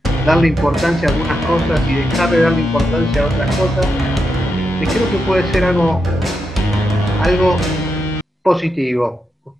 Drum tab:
SD |----o-------o---|----o-------o---|----o-------o---|
T2 |----o--oo-------|----o--oo-------|----o--oo-------|
FT |o--o--o--o--o---|o--o--o--o--o---|o--o--o--o--o---|
BD |o-----o---o-----|o-o---o-o-------|o-----o---o-----|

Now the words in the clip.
darle importancia a algunas cosas y dejar de darle importancia a otras cosas, este, creo que puede ser algo, algo positivo,